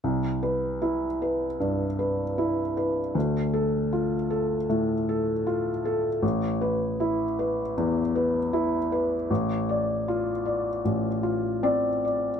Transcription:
\new Staff \with { instrumentName = "Felt piano" } { \time 4/4 \key c \major \tempo 4 = 78 << { r1 | r1 | r1 | r2. d''4 | } \\ { c,8 b'8 e'8 b'8 g,8 b'8 e'8 b'8 | d,8 a'8 f'8 a'8 a,8 a'8 f'8 a'8 | a,,8 b'8 e'8 b'8 e,8 b'8 e'8 b'8 | a,,8 d''8 f'8 d''8 a,,8 f'8 c'8 d''8 | } >> }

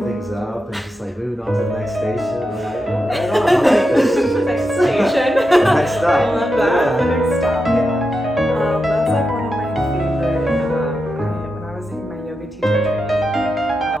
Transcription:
<<
  \new Staff \with { instrumentName = "Grand piano" } { \time 6/8 \key gis \minor \tempo 4. = 86 gis2~ gis8 r8 | b'16 cis''16 dis''16 e''16 dis''16 fis''16 e''16 dis''16 fis''16 e''16 fis''16 dis''16 | e''4 dis''16 e''16 dis''16 b'16 cis''16 b'16 ais'16 b'16 | ais'16 b'16 cis''16 dis''16 cis''16 e''16 dis''16 e''16 g''16 dis''16 e''16 cis''16 |
dis''16 fis''16 e''16 dis''16 cis''16 e''16 dis''16 cis''16 b'16 ais'16 gis'16 ais'16 | b'16 ais'16 b'16 cis''16 dis''16 fis''16 e''16 dis''16 e''16 gis''16 fis''16 dis''16 | cis''16 b'16 cis''16 dis''16 e''8 fis''16 gis''16 b''16 ais''16 gis''16 e''16 | fis''8 e''8 dis''16 b'16 cis''16 ais'16 b'16 gis'16 ais'16 g'16 |
gis'2~ gis'8 r8 | \key aes \major c''16 des''16 ees''16 f''16 ees''16 g''16 f''16 ees''16 f''16 aes''16 g''16 ees''16 | }
  \new Staff \with { instrumentName = "Grand piano" } { \time 6/8 \key gis \minor <b' dis''>4. r4. | gis,4. <dis' gis'>4. | gis,4. <cis' e'>4. | g,4. <cis' dis'>4. |
gis,4. <b dis'>4. | <e, b dis'>4. <ais, ais cis'>4. | <dis, ais dis'>4. <gis, b dis'>4. | <cis, cis' e'>4. <dis, ais dis'>4. |
gis,4. <b dis'>4. | \key aes \major aes,4. <c' ees'>4. | }
>>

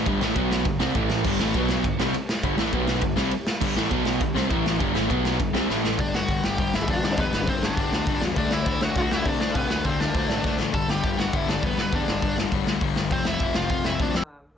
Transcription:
<<
  \new Staff \with { instrumentName = "Lead electric guitar" } { \time 4/4 \key g \major \tempo 4 = 202 r1 | r1 | r1 | r1 |
r1 | <d' d''>8 <fis' fis''>4 <g' g''>8 <g' g''>8 <e' e''>8 <d' d''>8 <d' d''>8 | <b b'>8 <b b'>8 <c' c''>8 <d' d''>2 r8 | <d' d''>8 <e' e''>4 <fis' fis''>8 <fis' fis''>8 <e' e''>8 <d' d''>8 <d' d''>8 |
<b b'>8 <b b'>8 <c' c''>8 <d' d''>2 r8 | <a' a''>8 <g' g''>4 <fis' fis''>8 <e' e''>8 <d' d''>8 <b b'>8 <b b'>8 | <d' d''>4. r2 r8 | <c' c''>8 <e' e''>4 <f' f''>8 <f' f''>8 <e' e''>8 <d' d''>8 <e' e''>8 | }
  \new Staff \with { instrumentName = "Overdriven electric guitar" } { \clef bass \time 4/4 \key g \major <g, d g>8 <a, e a>8 <b, fis b>4 <g, d>8 <c g c'>8 <a, e a>4 | <g, d g>8 <a, e a>8 <b, fis b>4 <g, d>8 <c g c'>8 r4 | <g, d g>8 <a, e a>8 <b, fis b>4 <g, d>8 <c g c'>8 r4 | <g, d g>8 <a, e a>8 <b, fis b>4 <g, d>8 <c g c'>8 <a, e a>4 |
<g, d g>8 <a, e a>8 <b, fis b>4 <g, d>8 <c g c'>8 <a, e a>4 | r1 | r1 | r1 |
r1 | r1 | r1 | r1 | }
  \new Staff \with { instrumentName = "Overdriven electric guitar" } { \clef bass \time 4/4 \key g \major <g, d g>8 <a, e a>8 <b, fis b>4 <g, d>8 <c g c'>8 <a, e a>4 | <g, d g>8 <a, e a>8 <b, fis b>4 <g, d>8 <c g c'>8 r4 | <g, d g>8 <a, e a>8 <b, fis b>4 <g, d>8 <c g c'>8 r4 | <g, d g>8 <a, e a>8 <b, fis b>4 <g, d>8 <c g c'>8 <a, e a>4 |
<g, d g>8 <a, e a>8 <b, fis b>4 <g, d>8 <c g c'>8 <a, e a>4 | r1 | r1 | r1 |
r1 | r1 | r1 | r1 | }
  \new Staff \with { instrumentName = "Overdriven electric guitar" } { \clef bass \time 4/4 \key g \major <g, d g>8 <a, e a>8 <b, fis b>4 <g, d>8 <c g c'>8 <a, e a>4 | <g, d g>8 <a, e a>8 <b, fis b>4 <g, d>8 <c g c'>8 r4 | <g, d g>8 <a, e a>8 <b, fis b>4 <g, d>8 <c g c'>8 r4 | <g, d g>8 <a, e a>8 <b, fis b>4 <g, d>8 <c g c'>8 <a, e a>4 |
<g, d g>8 <a, e a>8 <b, fis b>4 <g, d>8 <c g c'>8 <a, e a>4 | <g, d g>4 <g, d g>4 <g, d g>4 <g, d g>4 | <g, d g>4 <g, d g>4 <g, d g>4 <g, d g>4 | <d a d'>4 <d a d'>4 <d a d'>4 <d a d'>4 |
<d a d'>4 <d a d'>4 <d a d'>4 <d a d'>4 | <g, d g>4 <g, d g>4 <g, d g>4 <g, d g>4 | <g, d g>4 <g, d g>4 <g, d g>4 <g, d g>4 | <f, c f>4 <f, c f>4 <f, c f>4 <f, c f>4 | }
  \new Staff \with { instrumentName = "Picked electric bass" } { \clef bass \time 4/4 \key g \major g,,8 a,,8 b,,4 g,,8 c,8 a,,4 | g,,8 a,,8 b,,4 g,,8 c,8 r4 | g,,8 a,,8 b,,4 g,,8 c,8 r4 | g,,8 a,,8 b,,4 g,,8 c,8 a,,4 |
g,,8 a,,8 b,,4 g,,8 c,8 a,,4 | g,,8 g,,8 g,,8 g,,8 g,,8 g,,8 e,8 g,8 | e,8 g,,8 g,,4 g,,8 d,8 g,,8 e,8 | d,8 d,8 d,8 d,8 d,8 d,8 c8 d8 |
c8 d,8 d,4 d,8 a,8 d,8 a,,8 | g,,8 g,,8 g,,8 g,,8 g,,8 g,,8 e,8 g,8 | e,8 g,,8 g,,4 g,,8 d,8 g,,8 g,,8 | f,,8 f,,8 f,,8 f,,8 f,,8 f,,8 d,8 f,8 | }
  \new DrumStaff \with { instrumentName = "Drums" } \drummode { \time 4/4 <bd cymr>8 sn8 <bd cymr>8 sn8 <bd cymr>8 sn8 <bd cymr>8 sn8 | <cymc bd>8 sn8 <bd cymr>8 sn8 <bd cymr>8 sn8 cymr8 sn8 | <bd cymr>8 sn8 <bd cymr>8 sn8 <bd cymr>8 sn8 cymr8 sn8 | <cymc bd>8 sn8 <bd cymr>8 sn8 <bd cymr>8 sn8 <bd cymr>8 sn8 |
<bd cymr>8 sn8 <bd cymr>8 sn8 <bd cymr>8 sn8 sn8 sn8 | <hho bd>8 sn8 <hho bd>8 sn8 <hho bd>8 sn8 <hho bd>8 sn8 | <hho bd>8 sn8 <hho bd>8 sn8 <hho bd>8 sn8 <hho bd>8 sn8 | <hho bd>8 sn8 <hho bd>8 sn8 <hho bd>8 sn8 <hho bd>8 sn8 |
<hho bd>8 sn8 <hho bd>8 sn8 <hho bd>8 sn8 <bd sn>8 sn8 | <hho bd>8 sn8 <hho bd>8 sn8 <hho bd>8 sn8 <hho bd>8 sn8 | <hho bd>8 sn8 <hho bd>8 sn8 <hho bd>8 sn8 <hho bd>8 sn8 | <hho bd>8 sn8 <hho bd>8 sn8 <hho bd>8 sn8 <hho bd>8 sn8 | }
>>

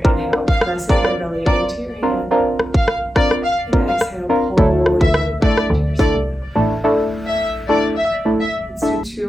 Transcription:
<<
  \new Staff \with { instrumentName = "Violin section" } { \time 4/4 \key bes \lydian \tempo 4 = 106 r8. f''8 r16 d''8 r8 d''16 r4 r16 | r8. f''8 r16 d''8 f''16 r8 f''16 r4 | r8. e''8 r16 d''8 r8 d''16 r4 r16 | r8. e''8 r16 d''8 e''16 r8 e''16 r4 | }
  \new Staff \with { instrumentName = "Synth stab" } { \time 4/4 \key bes \lydian <c' d' f' bes'>4. <c' d' f' bes'>8 r8 <c' d' f' bes'>8 r8 <c' d' f' bes'>8 | <c' d' f' bes'>4. <c' d' f' bes'>8 r8 <c' d' f' bes'>8 r8 <c' d' f' bes'>8 | <a d' e' a'>4. <a d' e' a'>8 r8 <a d' e' a'>8 r8 <a d' e' a'>8 | <a d' e' a'>4. <a d' e' a'>8 r8 <a d' e' a'>8 r8 <a d' e' a'>8 | }
  \new Staff \with { instrumentName = "Double bass" } { \clef bass \time 4/4 \key bes \lydian r1 | r1 | d,8. d,8. r8 d,8. c,16 r8 a,,8 | r1 | }
  \new DrumStaff \with { instrumentName = "Drums" } \drummode { \time 4/4 bd8 ss16 bd16 ss8 bd16 ss16 r8 bd8 r4 | r8 ss16 bd16 ss8 <bd ss>16 ss16 r8 bd8 ss4 | bd8 ss16 bd16 ss8 bd16 ss16 r8 bd8 r4 | r4 r4 r4 r4 | }
>>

